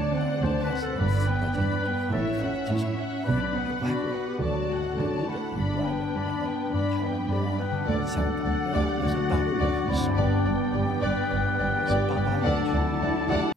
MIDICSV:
0, 0, Header, 1, 11, 480
1, 0, Start_track
1, 0, Tempo, 569801
1, 837, Time_signature, 4, 2, 24, 8
1, 4196, Tempo, 580271
1, 7076, Tempo, 568720
1, 11349, End_track
2, 0, Start_track
2, 0, Title_t, "Violin section"
2, 0, Program_c, 0, 48
2, 0, Note_on_c, 0, 81, 47
2, 93, Note_off_c, 0, 81, 0
2, 114, Note_on_c, 0, 78, 41
2, 355, Note_off_c, 0, 78, 0
2, 357, Note_on_c, 0, 81, 43
2, 595, Note_on_c, 0, 78, 42
2, 596, Note_off_c, 0, 81, 0
2, 832, Note_on_c, 0, 83, 43
2, 835, Note_off_c, 0, 78, 0
2, 1057, Note_off_c, 0, 83, 0
2, 1069, Note_on_c, 0, 79, 41
2, 1298, Note_on_c, 0, 83, 41
2, 1312, Note_off_c, 0, 79, 0
2, 1545, Note_off_c, 0, 83, 0
2, 1547, Note_on_c, 0, 79, 39
2, 1786, Note_on_c, 0, 76, 43
2, 1788, Note_off_c, 0, 79, 0
2, 2011, Note_off_c, 0, 76, 0
2, 2030, Note_on_c, 0, 78, 38
2, 2265, Note_on_c, 0, 76, 39
2, 2270, Note_off_c, 0, 78, 0
2, 2507, Note_off_c, 0, 76, 0
2, 2514, Note_on_c, 0, 78, 38
2, 2751, Note_on_c, 0, 83, 39
2, 2753, Note_off_c, 0, 78, 0
2, 2976, Note_off_c, 0, 83, 0
2, 2998, Note_on_c, 0, 78, 39
2, 3237, Note_off_c, 0, 78, 0
2, 3239, Note_on_c, 0, 83, 38
2, 3477, Note_off_c, 0, 83, 0
2, 3481, Note_on_c, 0, 78, 36
2, 3718, Note_off_c, 0, 78, 0
2, 3728, Note_on_c, 0, 81, 39
2, 3945, Note_off_c, 0, 81, 0
2, 3967, Note_on_c, 0, 78, 35
2, 4203, Note_off_c, 0, 78, 0
2, 4209, Note_on_c, 0, 81, 36
2, 4441, Note_off_c, 0, 81, 0
2, 4442, Note_on_c, 0, 78, 32
2, 4678, Note_off_c, 0, 78, 0
2, 4685, Note_on_c, 0, 83, 36
2, 4905, Note_off_c, 0, 83, 0
2, 4921, Note_on_c, 0, 79, 34
2, 5159, Note_on_c, 0, 83, 33
2, 5160, Note_off_c, 0, 79, 0
2, 5399, Note_off_c, 0, 83, 0
2, 5409, Note_on_c, 0, 79, 33
2, 5641, Note_on_c, 0, 83, 36
2, 5645, Note_off_c, 0, 79, 0
2, 5865, Note_off_c, 0, 83, 0
2, 5887, Note_on_c, 0, 79, 31
2, 6125, Note_off_c, 0, 79, 0
2, 6127, Note_on_c, 0, 83, 33
2, 6365, Note_off_c, 0, 83, 0
2, 6374, Note_on_c, 0, 79, 31
2, 6598, Note_on_c, 0, 78, 42
2, 6608, Note_off_c, 0, 79, 0
2, 8482, Note_off_c, 0, 78, 0
2, 8518, Note_on_c, 0, 79, 42
2, 10411, Note_off_c, 0, 79, 0
2, 10447, Note_on_c, 0, 81, 48
2, 11349, Note_off_c, 0, 81, 0
2, 11349, End_track
3, 0, Start_track
3, 0, Title_t, "Flute section"
3, 0, Program_c, 1, 73
3, 6597, Note_on_c, 1, 78, 39
3, 8481, Note_off_c, 1, 78, 0
3, 8513, Note_on_c, 1, 79, 41
3, 10409, Note_off_c, 1, 79, 0
3, 10440, Note_on_c, 1, 78, 42
3, 11349, Note_off_c, 1, 78, 0
3, 11349, End_track
4, 0, Start_track
4, 0, Title_t, "Oboe"
4, 0, Program_c, 2, 68
4, 6604, Note_on_c, 2, 74, 41
4, 10412, Note_off_c, 2, 74, 0
4, 10455, Note_on_c, 2, 74, 49
4, 11349, Note_off_c, 2, 74, 0
4, 11349, End_track
5, 0, Start_track
5, 0, Title_t, "Violin section"
5, 0, Program_c, 3, 48
5, 0, Note_on_c, 3, 74, 41
5, 105, Note_off_c, 3, 74, 0
5, 118, Note_on_c, 3, 72, 43
5, 357, Note_off_c, 3, 72, 0
5, 363, Note_on_c, 3, 74, 42
5, 598, Note_on_c, 3, 72, 42
5, 599, Note_off_c, 3, 74, 0
5, 836, Note_on_c, 3, 74, 45
5, 837, Note_off_c, 3, 72, 0
5, 1059, Note_off_c, 3, 74, 0
5, 1075, Note_on_c, 3, 71, 42
5, 1312, Note_on_c, 3, 74, 38
5, 1315, Note_off_c, 3, 71, 0
5, 1551, Note_off_c, 3, 74, 0
5, 1551, Note_on_c, 3, 71, 39
5, 1791, Note_off_c, 3, 71, 0
5, 1799, Note_on_c, 3, 73, 39
5, 2018, Note_off_c, 3, 73, 0
5, 2036, Note_on_c, 3, 76, 41
5, 2273, Note_off_c, 3, 76, 0
5, 2282, Note_on_c, 3, 73, 42
5, 2514, Note_on_c, 3, 76, 38
5, 2515, Note_off_c, 3, 73, 0
5, 2752, Note_off_c, 3, 76, 0
5, 2756, Note_on_c, 3, 74, 44
5, 2979, Note_off_c, 3, 74, 0
5, 3000, Note_on_c, 3, 71, 39
5, 3238, Note_on_c, 3, 74, 36
5, 3239, Note_off_c, 3, 71, 0
5, 3477, Note_off_c, 3, 74, 0
5, 3487, Note_on_c, 3, 71, 36
5, 3721, Note_off_c, 3, 71, 0
5, 3722, Note_on_c, 3, 74, 36
5, 3942, Note_off_c, 3, 74, 0
5, 3966, Note_on_c, 3, 69, 33
5, 4202, Note_off_c, 3, 69, 0
5, 4205, Note_on_c, 3, 74, 37
5, 4439, Note_off_c, 3, 74, 0
5, 4444, Note_on_c, 3, 69, 34
5, 4679, Note_off_c, 3, 69, 0
5, 4685, Note_on_c, 3, 74, 38
5, 4905, Note_off_c, 3, 74, 0
5, 4920, Note_on_c, 3, 71, 33
5, 5160, Note_off_c, 3, 71, 0
5, 5168, Note_on_c, 3, 74, 33
5, 5404, Note_off_c, 3, 74, 0
5, 5417, Note_on_c, 3, 71, 31
5, 5649, Note_off_c, 3, 71, 0
5, 5652, Note_on_c, 3, 74, 32
5, 5871, Note_off_c, 3, 74, 0
5, 5878, Note_on_c, 3, 71, 34
5, 6119, Note_on_c, 3, 74, 32
5, 6120, Note_off_c, 3, 71, 0
5, 6361, Note_off_c, 3, 74, 0
5, 6366, Note_on_c, 3, 71, 31
5, 6602, Note_on_c, 3, 74, 45
5, 6603, Note_off_c, 3, 74, 0
5, 6603, Note_on_c, 3, 74, 42
5, 6604, Note_off_c, 3, 71, 0
5, 6822, Note_off_c, 3, 74, 0
5, 6832, Note_on_c, 3, 74, 32
5, 6834, Note_off_c, 3, 74, 0
5, 6834, Note_on_c, 3, 74, 37
5, 6901, Note_off_c, 3, 74, 0
5, 7064, Note_on_c, 3, 74, 31
5, 7067, Note_off_c, 3, 74, 0
5, 7067, Note_on_c, 3, 74, 34
5, 7134, Note_off_c, 3, 74, 0
5, 7313, Note_on_c, 3, 74, 47
5, 7314, Note_off_c, 3, 74, 0
5, 7314, Note_on_c, 3, 74, 47
5, 7540, Note_off_c, 3, 74, 0
5, 7556, Note_on_c, 3, 74, 35
5, 7558, Note_off_c, 3, 74, 0
5, 7558, Note_on_c, 3, 74, 36
5, 7626, Note_off_c, 3, 74, 0
5, 7802, Note_on_c, 3, 74, 37
5, 7803, Note_off_c, 3, 74, 0
5, 7803, Note_on_c, 3, 74, 37
5, 7870, Note_off_c, 3, 74, 0
5, 8036, Note_on_c, 3, 74, 46
5, 8038, Note_off_c, 3, 74, 0
5, 8038, Note_on_c, 3, 74, 45
5, 8261, Note_off_c, 3, 74, 0
5, 8276, Note_on_c, 3, 74, 39
5, 8278, Note_off_c, 3, 74, 0
5, 8278, Note_on_c, 3, 74, 40
5, 8346, Note_off_c, 3, 74, 0
5, 8519, Note_on_c, 3, 74, 53
5, 8521, Note_off_c, 3, 74, 0
5, 8521, Note_on_c, 3, 74, 42
5, 8745, Note_off_c, 3, 74, 0
5, 8760, Note_on_c, 3, 74, 33
5, 8762, Note_off_c, 3, 74, 0
5, 8762, Note_on_c, 3, 74, 36
5, 8829, Note_off_c, 3, 74, 0
5, 8993, Note_on_c, 3, 74, 30
5, 8994, Note_off_c, 3, 74, 0
5, 8994, Note_on_c, 3, 74, 34
5, 9062, Note_off_c, 3, 74, 0
5, 9236, Note_on_c, 3, 74, 49
5, 9243, Note_off_c, 3, 74, 0
5, 9243, Note_on_c, 3, 74, 53
5, 9467, Note_off_c, 3, 74, 0
5, 9477, Note_on_c, 3, 74, 35
5, 9479, Note_off_c, 3, 74, 0
5, 9479, Note_on_c, 3, 74, 33
5, 9546, Note_off_c, 3, 74, 0
5, 9718, Note_on_c, 3, 74, 43
5, 9720, Note_off_c, 3, 74, 0
5, 9720, Note_on_c, 3, 74, 40
5, 9787, Note_off_c, 3, 74, 0
5, 9961, Note_on_c, 3, 74, 50
5, 10186, Note_off_c, 3, 74, 0
5, 10200, Note_on_c, 3, 74, 36
5, 10201, Note_off_c, 3, 74, 0
5, 10201, Note_on_c, 3, 74, 42
5, 10268, Note_off_c, 3, 74, 0
5, 10433, Note_on_c, 3, 74, 50
5, 10433, Note_on_c, 3, 78, 49
5, 10660, Note_off_c, 3, 74, 0
5, 10660, Note_off_c, 3, 78, 0
5, 10680, Note_on_c, 3, 74, 32
5, 10680, Note_on_c, 3, 78, 38
5, 10748, Note_off_c, 3, 74, 0
5, 10748, Note_off_c, 3, 78, 0
5, 10923, Note_on_c, 3, 78, 35
5, 10926, Note_on_c, 3, 74, 37
5, 10991, Note_off_c, 3, 78, 0
5, 10994, Note_off_c, 3, 74, 0
5, 11168, Note_on_c, 3, 74, 52
5, 11170, Note_on_c, 3, 78, 54
5, 11349, Note_off_c, 3, 74, 0
5, 11349, Note_off_c, 3, 78, 0
5, 11349, End_track
6, 0, Start_track
6, 0, Title_t, "Clarinet"
6, 0, Program_c, 4, 71
6, 0, Note_on_c, 4, 74, 75
6, 360, Note_on_c, 4, 72, 73
6, 373, Note_off_c, 4, 74, 0
6, 518, Note_off_c, 4, 72, 0
6, 535, Note_on_c, 4, 71, 65
6, 683, Note_off_c, 4, 71, 0
6, 693, Note_on_c, 4, 69, 64
6, 840, Note_on_c, 4, 71, 67
6, 853, Note_off_c, 4, 69, 0
6, 1311, Note_off_c, 4, 71, 0
6, 1316, Note_on_c, 4, 71, 62
6, 1782, Note_off_c, 4, 71, 0
6, 1788, Note_on_c, 4, 69, 59
6, 1896, Note_off_c, 4, 69, 0
6, 2738, Note_on_c, 4, 71, 70
6, 3195, Note_off_c, 4, 71, 0
6, 3243, Note_on_c, 4, 66, 58
6, 3602, Note_on_c, 4, 67, 51
6, 3615, Note_off_c, 4, 66, 0
6, 3714, Note_off_c, 4, 67, 0
6, 3719, Note_on_c, 4, 66, 61
6, 4423, Note_off_c, 4, 66, 0
6, 4436, Note_on_c, 4, 64, 50
6, 4670, Note_off_c, 4, 64, 0
6, 4678, Note_on_c, 4, 62, 54
6, 6095, Note_off_c, 4, 62, 0
6, 6125, Note_on_c, 4, 67, 48
6, 6233, Note_off_c, 4, 67, 0
6, 6360, Note_on_c, 4, 71, 53
6, 6592, Note_on_c, 4, 69, 62
6, 6605, Note_off_c, 4, 71, 0
6, 7306, Note_on_c, 4, 67, 58
6, 7319, Note_off_c, 4, 69, 0
6, 7546, Note_off_c, 4, 67, 0
6, 7551, Note_on_c, 4, 66, 65
6, 8259, Note_off_c, 4, 66, 0
6, 8272, Note_on_c, 4, 64, 54
6, 8511, Note_off_c, 4, 64, 0
6, 8524, Note_on_c, 4, 62, 56
6, 9009, Note_on_c, 4, 67, 55
6, 9022, Note_off_c, 4, 62, 0
6, 9240, Note_off_c, 4, 67, 0
6, 9245, Note_on_c, 4, 71, 68
6, 9951, Note_off_c, 4, 71, 0
6, 9972, Note_on_c, 4, 67, 60
6, 10203, Note_on_c, 4, 71, 64
6, 10216, Note_off_c, 4, 67, 0
6, 10435, Note_off_c, 4, 71, 0
6, 10440, Note_on_c, 4, 69, 66
6, 11154, Note_on_c, 4, 67, 64
6, 11167, Note_off_c, 4, 69, 0
6, 11349, Note_off_c, 4, 67, 0
6, 11349, End_track
7, 0, Start_track
7, 0, Title_t, "Viola section"
7, 0, Program_c, 5, 48
7, 0, Note_on_c, 5, 62, 44
7, 106, Note_off_c, 5, 62, 0
7, 123, Note_on_c, 5, 60, 38
7, 360, Note_off_c, 5, 60, 0
7, 375, Note_on_c, 5, 62, 41
7, 605, Note_off_c, 5, 62, 0
7, 612, Note_on_c, 5, 60, 42
7, 844, Note_off_c, 5, 60, 0
7, 845, Note_on_c, 5, 62, 42
7, 1064, Note_off_c, 5, 62, 0
7, 1079, Note_on_c, 5, 59, 38
7, 1309, Note_on_c, 5, 62, 40
7, 1317, Note_off_c, 5, 59, 0
7, 1550, Note_off_c, 5, 62, 0
7, 1558, Note_on_c, 5, 59, 38
7, 1794, Note_off_c, 5, 59, 0
7, 1805, Note_on_c, 5, 64, 41
7, 2021, Note_off_c, 5, 64, 0
7, 2046, Note_on_c, 5, 61, 37
7, 2278, Note_off_c, 5, 61, 0
7, 2280, Note_on_c, 5, 64, 41
7, 2508, Note_on_c, 5, 61, 39
7, 2514, Note_off_c, 5, 64, 0
7, 2750, Note_off_c, 5, 61, 0
7, 2750, Note_on_c, 5, 62, 41
7, 2975, Note_off_c, 5, 62, 0
7, 2983, Note_on_c, 5, 59, 36
7, 3227, Note_on_c, 5, 62, 37
7, 3230, Note_off_c, 5, 59, 0
7, 3469, Note_on_c, 5, 59, 34
7, 3471, Note_off_c, 5, 62, 0
7, 3712, Note_off_c, 5, 59, 0
7, 3713, Note_on_c, 5, 54, 38
7, 3937, Note_off_c, 5, 54, 0
7, 3961, Note_on_c, 5, 57, 33
7, 4200, Note_off_c, 5, 57, 0
7, 4208, Note_on_c, 5, 54, 34
7, 4436, Note_on_c, 5, 57, 35
7, 4441, Note_off_c, 5, 54, 0
7, 4675, Note_off_c, 5, 57, 0
7, 4679, Note_on_c, 5, 62, 35
7, 4902, Note_off_c, 5, 62, 0
7, 4926, Note_on_c, 5, 59, 32
7, 5152, Note_on_c, 5, 62, 35
7, 5163, Note_off_c, 5, 59, 0
7, 5393, Note_on_c, 5, 59, 32
7, 5396, Note_off_c, 5, 62, 0
7, 5635, Note_on_c, 5, 62, 32
7, 5637, Note_off_c, 5, 59, 0
7, 5862, Note_off_c, 5, 62, 0
7, 5876, Note_on_c, 5, 59, 30
7, 6115, Note_on_c, 5, 62, 34
7, 6120, Note_off_c, 5, 59, 0
7, 6357, Note_on_c, 5, 59, 32
7, 6360, Note_off_c, 5, 62, 0
7, 6600, Note_off_c, 5, 59, 0
7, 7548, Note_on_c, 5, 57, 40
7, 8000, Note_off_c, 5, 57, 0
7, 8036, Note_on_c, 5, 62, 44
7, 8104, Note_off_c, 5, 62, 0
7, 8282, Note_on_c, 5, 60, 45
7, 8510, Note_on_c, 5, 59, 44
7, 8515, Note_off_c, 5, 60, 0
7, 8751, Note_off_c, 5, 59, 0
7, 8764, Note_on_c, 5, 59, 48
7, 10413, Note_off_c, 5, 59, 0
7, 10453, Note_on_c, 5, 62, 47
7, 10683, Note_off_c, 5, 62, 0
7, 10690, Note_on_c, 5, 64, 53
7, 11349, Note_off_c, 5, 64, 0
7, 11349, End_track
8, 0, Start_track
8, 0, Title_t, "Harp"
8, 0, Program_c, 6, 46
8, 6454, Note_on_c, 6, 50, 39
8, 6492, Note_on_c, 6, 57, 31
8, 6526, Note_on_c, 6, 62, 33
8, 6565, Note_on_c, 6, 66, 32
8, 8367, Note_on_c, 6, 43, 38
8, 8402, Note_on_c, 6, 55, 33
8, 8432, Note_off_c, 6, 62, 0
8, 8442, Note_on_c, 6, 62, 33
8, 8462, Note_off_c, 6, 50, 0
8, 8480, Note_on_c, 6, 67, 34
8, 8481, Note_off_c, 6, 57, 0
8, 8518, Note_off_c, 6, 66, 0
8, 10292, Note_on_c, 6, 50, 41
8, 10329, Note_on_c, 6, 57, 36
8, 10358, Note_off_c, 6, 62, 0
8, 10368, Note_on_c, 6, 62, 36
8, 10388, Note_off_c, 6, 43, 0
8, 10405, Note_on_c, 6, 66, 35
8, 10406, Note_off_c, 6, 55, 0
8, 10445, Note_off_c, 6, 67, 0
8, 11349, Note_off_c, 6, 50, 0
8, 11349, Note_off_c, 6, 57, 0
8, 11349, Note_off_c, 6, 62, 0
8, 11349, Note_off_c, 6, 66, 0
8, 11349, End_track
9, 0, Start_track
9, 0, Title_t, "French horn section"
9, 0, Program_c, 7, 60
9, 6595, Note_on_c, 7, 62, 39
9, 6599, Note_on_c, 7, 54, 37
9, 8483, Note_off_c, 7, 54, 0
9, 8523, Note_on_c, 7, 55, 42
9, 10407, Note_off_c, 7, 62, 0
9, 10414, Note_off_c, 7, 55, 0
9, 10444, Note_on_c, 7, 54, 44
9, 10446, Note_on_c, 7, 62, 46
9, 11349, Note_off_c, 7, 54, 0
9, 11349, Note_off_c, 7, 62, 0
9, 11349, End_track
10, 0, Start_track
10, 0, Title_t, "Cello section"
10, 0, Program_c, 8, 48
10, 0, Note_on_c, 8, 38, 61
10, 281, Note_off_c, 8, 38, 0
10, 360, Note_on_c, 8, 38, 57
10, 760, Note_off_c, 8, 38, 0
10, 839, Note_on_c, 8, 43, 58
10, 1239, Note_off_c, 8, 43, 0
10, 1320, Note_on_c, 8, 43, 50
10, 1717, Note_off_c, 8, 43, 0
10, 1788, Note_on_c, 8, 45, 52
10, 2191, Note_off_c, 8, 45, 0
10, 2269, Note_on_c, 8, 45, 54
10, 2671, Note_off_c, 8, 45, 0
10, 2749, Note_on_c, 8, 47, 57
10, 3155, Note_off_c, 8, 47, 0
10, 3235, Note_on_c, 8, 47, 50
10, 3637, Note_off_c, 8, 47, 0
10, 3709, Note_on_c, 8, 50, 47
10, 4115, Note_off_c, 8, 50, 0
10, 4195, Note_on_c, 8, 50, 50
10, 4595, Note_off_c, 8, 50, 0
10, 4676, Note_on_c, 8, 43, 48
10, 5080, Note_off_c, 8, 43, 0
10, 5158, Note_on_c, 8, 43, 44
10, 5561, Note_off_c, 8, 43, 0
10, 5636, Note_on_c, 8, 43, 44
10, 6042, Note_off_c, 8, 43, 0
10, 6115, Note_on_c, 8, 43, 47
10, 6521, Note_off_c, 8, 43, 0
10, 6597, Note_on_c, 8, 38, 50
10, 6663, Note_off_c, 8, 38, 0
10, 6839, Note_on_c, 8, 38, 36
10, 6905, Note_off_c, 8, 38, 0
10, 7075, Note_on_c, 8, 38, 34
10, 7142, Note_off_c, 8, 38, 0
10, 7319, Note_on_c, 8, 38, 47
10, 7386, Note_off_c, 8, 38, 0
10, 7563, Note_on_c, 8, 38, 36
10, 7631, Note_off_c, 8, 38, 0
10, 7802, Note_on_c, 8, 38, 37
10, 7870, Note_off_c, 8, 38, 0
10, 8037, Note_on_c, 8, 38, 51
10, 8105, Note_off_c, 8, 38, 0
10, 8279, Note_on_c, 8, 38, 34
10, 8347, Note_off_c, 8, 38, 0
10, 8527, Note_on_c, 8, 43, 55
10, 8595, Note_off_c, 8, 43, 0
10, 8767, Note_on_c, 8, 43, 39
10, 8834, Note_off_c, 8, 43, 0
10, 9009, Note_on_c, 8, 43, 33
10, 9077, Note_off_c, 8, 43, 0
10, 9244, Note_on_c, 8, 43, 49
10, 9312, Note_off_c, 8, 43, 0
10, 9488, Note_on_c, 8, 43, 39
10, 9555, Note_off_c, 8, 43, 0
10, 9727, Note_on_c, 8, 43, 35
10, 9794, Note_off_c, 8, 43, 0
10, 9965, Note_on_c, 8, 43, 50
10, 10032, Note_off_c, 8, 43, 0
10, 10205, Note_on_c, 8, 43, 34
10, 10273, Note_off_c, 8, 43, 0
10, 10447, Note_on_c, 8, 38, 59
10, 10515, Note_off_c, 8, 38, 0
10, 10688, Note_on_c, 8, 38, 39
10, 10756, Note_off_c, 8, 38, 0
10, 10926, Note_on_c, 8, 38, 39
10, 10994, Note_off_c, 8, 38, 0
10, 11157, Note_on_c, 8, 38, 51
10, 11225, Note_off_c, 8, 38, 0
10, 11349, End_track
11, 0, Start_track
11, 0, Title_t, "Double bass section"
11, 0, Program_c, 10, 48
11, 0, Note_on_c, 10, 38, 57
11, 282, Note_off_c, 10, 38, 0
11, 833, Note_on_c, 10, 31, 58
11, 1236, Note_off_c, 10, 31, 0
11, 1793, Note_on_c, 10, 33, 49
11, 2193, Note_off_c, 10, 33, 0
11, 2752, Note_on_c, 10, 35, 52
11, 3157, Note_off_c, 10, 35, 0
11, 3719, Note_on_c, 10, 38, 47
11, 4120, Note_off_c, 10, 38, 0
11, 4677, Note_on_c, 10, 31, 45
11, 5081, Note_off_c, 10, 31, 0
11, 6594, Note_on_c, 10, 38, 48
11, 6660, Note_off_c, 10, 38, 0
11, 6831, Note_on_c, 10, 38, 35
11, 6897, Note_off_c, 10, 38, 0
11, 7072, Note_on_c, 10, 38, 33
11, 7140, Note_off_c, 10, 38, 0
11, 7317, Note_on_c, 10, 38, 46
11, 7384, Note_off_c, 10, 38, 0
11, 7554, Note_on_c, 10, 38, 33
11, 7621, Note_off_c, 10, 38, 0
11, 7797, Note_on_c, 10, 38, 34
11, 7864, Note_off_c, 10, 38, 0
11, 8043, Note_on_c, 10, 38, 52
11, 8110, Note_off_c, 10, 38, 0
11, 8284, Note_on_c, 10, 38, 33
11, 8352, Note_off_c, 10, 38, 0
11, 8521, Note_on_c, 10, 31, 49
11, 8588, Note_off_c, 10, 31, 0
11, 8770, Note_on_c, 10, 31, 38
11, 8838, Note_off_c, 10, 31, 0
11, 9007, Note_on_c, 10, 31, 35
11, 9074, Note_off_c, 10, 31, 0
11, 9246, Note_on_c, 10, 31, 52
11, 9313, Note_off_c, 10, 31, 0
11, 9495, Note_on_c, 10, 31, 35
11, 9562, Note_off_c, 10, 31, 0
11, 9734, Note_on_c, 10, 31, 37
11, 9801, Note_off_c, 10, 31, 0
11, 9974, Note_on_c, 10, 31, 55
11, 10041, Note_off_c, 10, 31, 0
11, 10213, Note_on_c, 10, 31, 39
11, 10281, Note_off_c, 10, 31, 0
11, 10445, Note_on_c, 10, 38, 49
11, 10512, Note_off_c, 10, 38, 0
11, 10690, Note_on_c, 10, 38, 39
11, 10757, Note_off_c, 10, 38, 0
11, 10924, Note_on_c, 10, 38, 39
11, 10992, Note_off_c, 10, 38, 0
11, 11163, Note_on_c, 10, 38, 54
11, 11231, Note_off_c, 10, 38, 0
11, 11349, End_track
0, 0, End_of_file